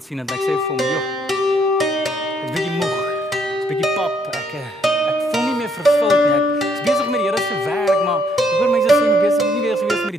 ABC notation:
X:1
M:4/4
L:1/8
Q:1/4=118
K:Cm
V:1 name="Cuban tres"
z G2 C2 G2 E | E2 G e2 G2 e- | e B2 E2 B2 D | D2 G d2 G2 d- |
d c2 D2 c2 F |]